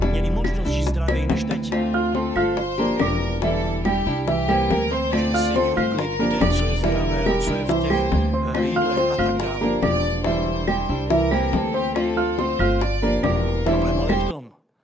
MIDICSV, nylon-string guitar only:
0, 0, Header, 1, 3, 480
1, 0, Start_track
1, 0, Tempo, 426439
1, 19, Time_signature, 4, 2, 24, 8
1, 16106, End_track
2, 0, Start_track
2, 0, Title_t, "Nylon-string guitar"
2, 0, Program_c, 0, 24
2, 7, Note_on_c, 0, 50, 66
2, 12, Note_on_c, 0, 55, 85
2, 17, Note_on_c, 0, 62, 74
2, 28, Note_on_c, 0, 64, 87
2, 477, Note_off_c, 0, 50, 0
2, 485, Note_off_c, 0, 55, 0
2, 488, Note_off_c, 0, 62, 0
2, 491, Note_on_c, 0, 50, 58
2, 494, Note_off_c, 0, 64, 0
2, 501, Note_on_c, 0, 55, 55
2, 507, Note_on_c, 0, 62, 60
2, 512, Note_on_c, 0, 64, 60
2, 716, Note_off_c, 0, 64, 0
2, 725, Note_off_c, 0, 50, 0
2, 725, Note_off_c, 0, 62, 0
2, 730, Note_off_c, 0, 55, 0
2, 730, Note_on_c, 0, 64, 66
2, 739, Note_on_c, 0, 62, 67
2, 748, Note_on_c, 0, 55, 64
2, 964, Note_off_c, 0, 64, 0
2, 969, Note_off_c, 0, 62, 0
2, 973, Note_off_c, 0, 55, 0
2, 1216, Note_on_c, 0, 64, 66
2, 1219, Note_on_c, 0, 60, 64
2, 1226, Note_on_c, 0, 58, 61
2, 1235, Note_on_c, 0, 52, 53
2, 1442, Note_off_c, 0, 52, 0
2, 1447, Note_off_c, 0, 64, 0
2, 1449, Note_off_c, 0, 60, 0
2, 1452, Note_off_c, 0, 58, 0
2, 1456, Note_on_c, 0, 52, 46
2, 1468, Note_on_c, 0, 58, 48
2, 1472, Note_on_c, 0, 60, 49
2, 1477, Note_on_c, 0, 64, 54
2, 1920, Note_off_c, 0, 52, 0
2, 1924, Note_on_c, 0, 50, 64
2, 1925, Note_off_c, 0, 60, 0
2, 1930, Note_off_c, 0, 58, 0
2, 1934, Note_on_c, 0, 57, 76
2, 1937, Note_off_c, 0, 64, 0
2, 1938, Note_on_c, 0, 60, 74
2, 1943, Note_on_c, 0, 65, 75
2, 2395, Note_off_c, 0, 50, 0
2, 2402, Note_off_c, 0, 57, 0
2, 2408, Note_off_c, 0, 60, 0
2, 2409, Note_on_c, 0, 50, 48
2, 2410, Note_off_c, 0, 65, 0
2, 2415, Note_on_c, 0, 57, 60
2, 2422, Note_on_c, 0, 60, 61
2, 2425, Note_on_c, 0, 65, 58
2, 2641, Note_off_c, 0, 65, 0
2, 2643, Note_off_c, 0, 50, 0
2, 2646, Note_off_c, 0, 57, 0
2, 2649, Note_off_c, 0, 60, 0
2, 2655, Note_on_c, 0, 65, 66
2, 2664, Note_on_c, 0, 60, 60
2, 2676, Note_on_c, 0, 57, 56
2, 2886, Note_off_c, 0, 65, 0
2, 2891, Note_off_c, 0, 60, 0
2, 2892, Note_off_c, 0, 57, 0
2, 3127, Note_on_c, 0, 67, 75
2, 3134, Note_on_c, 0, 62, 64
2, 3141, Note_on_c, 0, 58, 56
2, 3143, Note_on_c, 0, 53, 61
2, 3356, Note_off_c, 0, 53, 0
2, 3362, Note_off_c, 0, 67, 0
2, 3363, Note_off_c, 0, 58, 0
2, 3366, Note_off_c, 0, 62, 0
2, 3369, Note_on_c, 0, 53, 46
2, 3376, Note_on_c, 0, 58, 48
2, 3385, Note_on_c, 0, 62, 46
2, 3389, Note_on_c, 0, 67, 56
2, 3843, Note_off_c, 0, 53, 0
2, 3846, Note_off_c, 0, 58, 0
2, 3850, Note_off_c, 0, 62, 0
2, 3852, Note_off_c, 0, 67, 0
2, 3854, Note_on_c, 0, 50, 72
2, 3860, Note_on_c, 0, 55, 70
2, 3867, Note_on_c, 0, 62, 68
2, 3869, Note_on_c, 0, 64, 79
2, 4318, Note_off_c, 0, 50, 0
2, 4328, Note_off_c, 0, 55, 0
2, 4332, Note_off_c, 0, 62, 0
2, 4332, Note_on_c, 0, 50, 52
2, 4333, Note_off_c, 0, 64, 0
2, 4341, Note_on_c, 0, 55, 52
2, 4343, Note_on_c, 0, 62, 58
2, 4349, Note_on_c, 0, 64, 67
2, 4563, Note_off_c, 0, 64, 0
2, 4564, Note_off_c, 0, 50, 0
2, 4569, Note_off_c, 0, 55, 0
2, 4570, Note_off_c, 0, 62, 0
2, 4576, Note_on_c, 0, 64, 76
2, 4589, Note_on_c, 0, 62, 72
2, 4598, Note_on_c, 0, 55, 63
2, 4806, Note_off_c, 0, 64, 0
2, 4813, Note_off_c, 0, 62, 0
2, 4817, Note_off_c, 0, 55, 0
2, 5055, Note_on_c, 0, 64, 66
2, 5066, Note_on_c, 0, 60, 67
2, 5069, Note_on_c, 0, 58, 67
2, 5079, Note_on_c, 0, 52, 59
2, 5283, Note_off_c, 0, 52, 0
2, 5285, Note_off_c, 0, 64, 0
2, 5288, Note_off_c, 0, 58, 0
2, 5291, Note_off_c, 0, 60, 0
2, 5296, Note_on_c, 0, 52, 50
2, 5302, Note_on_c, 0, 58, 55
2, 5312, Note_on_c, 0, 60, 54
2, 5312, Note_on_c, 0, 64, 52
2, 5764, Note_off_c, 0, 52, 0
2, 5766, Note_off_c, 0, 58, 0
2, 5769, Note_off_c, 0, 60, 0
2, 5769, Note_on_c, 0, 50, 73
2, 5771, Note_on_c, 0, 57, 81
2, 5774, Note_off_c, 0, 64, 0
2, 5782, Note_on_c, 0, 60, 81
2, 5783, Note_on_c, 0, 65, 87
2, 6234, Note_off_c, 0, 50, 0
2, 6243, Note_off_c, 0, 57, 0
2, 6247, Note_on_c, 0, 50, 56
2, 6249, Note_off_c, 0, 60, 0
2, 6249, Note_off_c, 0, 65, 0
2, 6256, Note_on_c, 0, 57, 54
2, 6263, Note_on_c, 0, 60, 58
2, 6268, Note_on_c, 0, 65, 59
2, 6464, Note_off_c, 0, 65, 0
2, 6478, Note_on_c, 0, 65, 70
2, 6481, Note_off_c, 0, 50, 0
2, 6481, Note_off_c, 0, 60, 0
2, 6483, Note_off_c, 0, 57, 0
2, 6494, Note_on_c, 0, 60, 60
2, 6497, Note_on_c, 0, 57, 61
2, 6717, Note_off_c, 0, 65, 0
2, 6725, Note_off_c, 0, 60, 0
2, 6726, Note_off_c, 0, 57, 0
2, 6975, Note_on_c, 0, 67, 70
2, 6980, Note_on_c, 0, 62, 66
2, 6984, Note_on_c, 0, 58, 63
2, 6989, Note_on_c, 0, 53, 57
2, 7195, Note_off_c, 0, 53, 0
2, 7203, Note_off_c, 0, 58, 0
2, 7205, Note_off_c, 0, 67, 0
2, 7208, Note_off_c, 0, 62, 0
2, 7209, Note_on_c, 0, 53, 50
2, 7216, Note_on_c, 0, 58, 48
2, 7219, Note_on_c, 0, 62, 46
2, 7224, Note_on_c, 0, 67, 54
2, 7679, Note_off_c, 0, 53, 0
2, 7683, Note_off_c, 0, 62, 0
2, 7683, Note_on_c, 0, 50, 73
2, 7686, Note_off_c, 0, 58, 0
2, 7689, Note_off_c, 0, 67, 0
2, 7690, Note_on_c, 0, 55, 77
2, 7696, Note_on_c, 0, 62, 73
2, 7701, Note_on_c, 0, 64, 72
2, 8153, Note_off_c, 0, 50, 0
2, 8163, Note_off_c, 0, 55, 0
2, 8166, Note_off_c, 0, 62, 0
2, 8167, Note_on_c, 0, 50, 51
2, 8168, Note_off_c, 0, 64, 0
2, 8177, Note_on_c, 0, 55, 59
2, 8179, Note_on_c, 0, 62, 53
2, 8186, Note_on_c, 0, 64, 62
2, 8393, Note_off_c, 0, 64, 0
2, 8401, Note_off_c, 0, 50, 0
2, 8406, Note_off_c, 0, 55, 0
2, 8407, Note_off_c, 0, 62, 0
2, 8407, Note_on_c, 0, 64, 67
2, 8421, Note_on_c, 0, 62, 64
2, 8423, Note_on_c, 0, 55, 62
2, 8641, Note_off_c, 0, 64, 0
2, 8648, Note_off_c, 0, 62, 0
2, 8649, Note_off_c, 0, 55, 0
2, 8890, Note_on_c, 0, 64, 65
2, 8894, Note_on_c, 0, 60, 59
2, 8904, Note_on_c, 0, 52, 60
2, 8905, Note_on_c, 0, 58, 60
2, 9121, Note_off_c, 0, 52, 0
2, 9123, Note_off_c, 0, 64, 0
2, 9125, Note_off_c, 0, 60, 0
2, 9131, Note_off_c, 0, 58, 0
2, 9134, Note_on_c, 0, 52, 47
2, 9142, Note_on_c, 0, 58, 48
2, 9149, Note_on_c, 0, 60, 51
2, 9153, Note_on_c, 0, 64, 44
2, 9605, Note_off_c, 0, 52, 0
2, 9609, Note_off_c, 0, 58, 0
2, 9613, Note_off_c, 0, 60, 0
2, 9614, Note_off_c, 0, 64, 0
2, 9621, Note_on_c, 0, 50, 69
2, 9621, Note_on_c, 0, 57, 71
2, 9631, Note_on_c, 0, 60, 82
2, 9636, Note_on_c, 0, 65, 85
2, 10083, Note_off_c, 0, 50, 0
2, 10089, Note_off_c, 0, 57, 0
2, 10094, Note_off_c, 0, 60, 0
2, 10096, Note_off_c, 0, 65, 0
2, 10096, Note_on_c, 0, 50, 54
2, 10106, Note_on_c, 0, 57, 58
2, 10112, Note_on_c, 0, 60, 56
2, 10116, Note_on_c, 0, 65, 60
2, 10323, Note_off_c, 0, 65, 0
2, 10326, Note_off_c, 0, 50, 0
2, 10331, Note_off_c, 0, 57, 0
2, 10331, Note_off_c, 0, 60, 0
2, 10336, Note_on_c, 0, 65, 80
2, 10345, Note_on_c, 0, 60, 63
2, 10354, Note_on_c, 0, 57, 60
2, 10566, Note_off_c, 0, 65, 0
2, 10571, Note_off_c, 0, 60, 0
2, 10575, Note_off_c, 0, 57, 0
2, 10816, Note_on_c, 0, 67, 65
2, 10825, Note_on_c, 0, 62, 69
2, 10832, Note_on_c, 0, 53, 58
2, 10832, Note_on_c, 0, 58, 56
2, 11039, Note_off_c, 0, 53, 0
2, 11046, Note_off_c, 0, 67, 0
2, 11047, Note_off_c, 0, 58, 0
2, 11051, Note_off_c, 0, 62, 0
2, 11053, Note_on_c, 0, 53, 49
2, 11060, Note_on_c, 0, 58, 53
2, 11064, Note_on_c, 0, 62, 50
2, 11068, Note_on_c, 0, 67, 61
2, 11525, Note_off_c, 0, 53, 0
2, 11529, Note_off_c, 0, 58, 0
2, 11530, Note_off_c, 0, 62, 0
2, 11532, Note_off_c, 0, 67, 0
2, 11538, Note_on_c, 0, 50, 75
2, 11541, Note_on_c, 0, 55, 68
2, 11548, Note_on_c, 0, 62, 70
2, 11550, Note_on_c, 0, 64, 80
2, 12000, Note_off_c, 0, 50, 0
2, 12006, Note_off_c, 0, 55, 0
2, 12013, Note_off_c, 0, 62, 0
2, 12014, Note_off_c, 0, 64, 0
2, 12014, Note_on_c, 0, 50, 54
2, 12019, Note_on_c, 0, 55, 50
2, 12026, Note_on_c, 0, 62, 56
2, 12034, Note_on_c, 0, 64, 66
2, 12246, Note_off_c, 0, 50, 0
2, 12246, Note_off_c, 0, 64, 0
2, 12248, Note_off_c, 0, 55, 0
2, 12252, Note_off_c, 0, 62, 0
2, 12259, Note_on_c, 0, 64, 69
2, 12267, Note_on_c, 0, 62, 69
2, 12275, Note_on_c, 0, 55, 64
2, 12489, Note_off_c, 0, 64, 0
2, 12492, Note_off_c, 0, 62, 0
2, 12496, Note_off_c, 0, 55, 0
2, 12733, Note_on_c, 0, 64, 72
2, 12737, Note_on_c, 0, 60, 67
2, 12744, Note_on_c, 0, 58, 63
2, 12748, Note_on_c, 0, 52, 61
2, 12965, Note_off_c, 0, 52, 0
2, 12966, Note_off_c, 0, 64, 0
2, 12967, Note_off_c, 0, 60, 0
2, 12971, Note_off_c, 0, 58, 0
2, 12978, Note_on_c, 0, 52, 50
2, 12984, Note_on_c, 0, 58, 54
2, 12992, Note_on_c, 0, 60, 59
2, 12997, Note_on_c, 0, 64, 56
2, 13449, Note_off_c, 0, 52, 0
2, 13451, Note_off_c, 0, 58, 0
2, 13456, Note_off_c, 0, 60, 0
2, 13457, Note_on_c, 0, 50, 72
2, 13458, Note_off_c, 0, 64, 0
2, 13465, Note_on_c, 0, 57, 78
2, 13470, Note_on_c, 0, 60, 81
2, 13472, Note_on_c, 0, 65, 89
2, 13922, Note_off_c, 0, 50, 0
2, 13928, Note_off_c, 0, 57, 0
2, 13935, Note_off_c, 0, 60, 0
2, 13935, Note_on_c, 0, 50, 57
2, 13936, Note_off_c, 0, 65, 0
2, 13941, Note_on_c, 0, 57, 54
2, 13949, Note_on_c, 0, 60, 55
2, 13952, Note_on_c, 0, 65, 66
2, 14168, Note_off_c, 0, 50, 0
2, 14171, Note_off_c, 0, 57, 0
2, 14173, Note_off_c, 0, 65, 0
2, 14174, Note_off_c, 0, 60, 0
2, 14187, Note_on_c, 0, 65, 74
2, 14199, Note_on_c, 0, 60, 63
2, 14202, Note_on_c, 0, 57, 61
2, 14414, Note_off_c, 0, 65, 0
2, 14420, Note_off_c, 0, 60, 0
2, 14421, Note_off_c, 0, 57, 0
2, 14658, Note_on_c, 0, 67, 71
2, 14662, Note_on_c, 0, 62, 63
2, 14671, Note_on_c, 0, 58, 65
2, 14676, Note_on_c, 0, 53, 61
2, 14886, Note_off_c, 0, 53, 0
2, 14890, Note_off_c, 0, 67, 0
2, 14892, Note_off_c, 0, 62, 0
2, 14896, Note_off_c, 0, 58, 0
2, 14900, Note_on_c, 0, 53, 51
2, 14911, Note_on_c, 0, 58, 47
2, 14913, Note_on_c, 0, 62, 52
2, 14920, Note_on_c, 0, 67, 58
2, 15371, Note_off_c, 0, 53, 0
2, 15374, Note_off_c, 0, 62, 0
2, 15377, Note_off_c, 0, 58, 0
2, 15378, Note_on_c, 0, 50, 74
2, 15381, Note_off_c, 0, 67, 0
2, 15385, Note_on_c, 0, 55, 70
2, 15388, Note_on_c, 0, 62, 77
2, 15397, Note_on_c, 0, 64, 80
2, 15844, Note_off_c, 0, 50, 0
2, 15854, Note_off_c, 0, 55, 0
2, 15855, Note_off_c, 0, 62, 0
2, 15857, Note_on_c, 0, 50, 58
2, 15860, Note_off_c, 0, 64, 0
2, 15867, Note_on_c, 0, 55, 59
2, 15873, Note_on_c, 0, 62, 55
2, 15881, Note_on_c, 0, 64, 59
2, 16087, Note_off_c, 0, 64, 0
2, 16090, Note_off_c, 0, 50, 0
2, 16095, Note_off_c, 0, 55, 0
2, 16098, Note_off_c, 0, 62, 0
2, 16106, End_track
3, 0, Start_track
3, 0, Title_t, "Muted nylon-string guitar strokes"
3, 980, Note_on_c, 9, 29, 64
3, 1093, Note_off_c, 9, 29, 0
3, 2891, Note_on_c, 9, 29, 57
3, 3004, Note_off_c, 9, 29, 0
3, 4822, Note_on_c, 9, 29, 61
3, 4935, Note_off_c, 9, 29, 0
3, 6729, Note_on_c, 9, 29, 71
3, 6842, Note_off_c, 9, 29, 0
3, 8644, Note_on_c, 9, 29, 61
3, 8757, Note_off_c, 9, 29, 0
3, 10579, Note_on_c, 9, 29, 69
3, 10692, Note_off_c, 9, 29, 0
3, 12494, Note_on_c, 9, 29, 66
3, 12607, Note_off_c, 9, 29, 0
3, 14427, Note_on_c, 9, 29, 70
3, 14539, Note_off_c, 9, 29, 0
3, 16106, End_track
0, 0, End_of_file